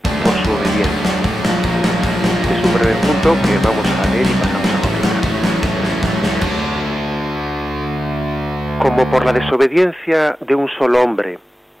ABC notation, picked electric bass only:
X:1
M:4/4
L:1/8
Q:1/4=151
K:Dm
V:1 name="Picked electric bass" clef=bass
D,, D,, D,, D,, D,, D,, A,, B,,, | B,,, B,,, B,,, B,,, B,,, B,,, B,,, C,, | C,, C,, C,, C,, C,, C,, G,, G,,, | A,,, A,,, A,,, A,,, A,,, A,,, A,,, ^C,, |
D,,8- | D,,8 |]